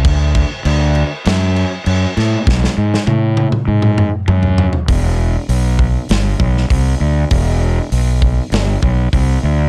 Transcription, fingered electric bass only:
\new Staff \with { instrumentName = "Fingered electric bass" } { \clef bass \time 4/4 \key b \phrygian \tempo 4 = 99 d,4 d,4 fis,4 fis,8 a,8 | b,,8 gis,8 a,4 gis,4 fis,4 | \key e \minor e,,4 b,,4 g,,8 b,,8 c,8 d,8 | e,,4 b,,4 g,,8 b,,8 c,8 d,8 | }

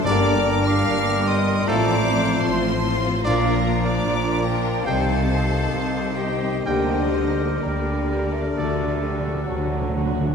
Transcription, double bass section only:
\new Staff \with { instrumentName = "Double bass section" } { \clef bass \time 4/4 \key g \minor \tempo 4 = 74 g,,4 g,,4 a,,4 a,,4 | bes,,4 bes,,4 c,4 c,4 | d,4 d,4 d,4 d,4 | }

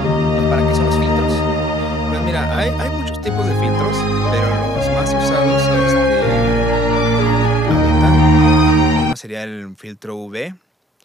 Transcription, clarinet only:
\new Staff \with { instrumentName = "Clarinet" } { \time 6/8 \key ees \mixolydian \tempo 4. = 40 g'4. r4. | aes'4 ees''8 des''4 c''8 | bes'4 aes'8 ees'4. | }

